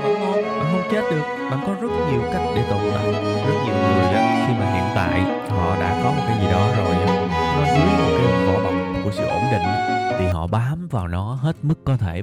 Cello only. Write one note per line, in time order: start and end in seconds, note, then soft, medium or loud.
0.00 0.30 G#4 medium
0.33 0.37 D#5 medium
0.43 0.92 C#5 medium
0.90 1.39 B4 medium
1.87 2.28 E2 medium
2.33 2.73 E2 medium
2.78 3.18 G#2 medium
3.23 3.62 G#2 medium
3.68 4.10 A2 medium
4.13 4.60 A#2 medium
4.59 5.05 B2 medium
5.05 5.13 B2 medium
5.51 5.99 E2 medium
5.97 6.41 F#2 medium
6.41 6.84 G#2 medium
6.85 7.31 F#2 medium
7.29 7.74 E2 medium
7.75 8.21 E2 medium
8.22 8.69 F#2 medium
8.71 8.97 F#2 soft
9.19 9.27 B2 soft
9.42 9.50 B2 soft
9.65 9.73 A#2 soft
9.88 9.96 A#2 soft
10.10 10.18 B2 soft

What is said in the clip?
vẫn ngon. Bạn không chết được. Bạn có rất nhiều cách để tồn tại. Rất nhiều người á, khi mà hiện tại, họ đã có một cái gì đó rồi á, nó dưới một cái vỏ bọc của sự ổn định thì họ bám vào nó hết mức có thể.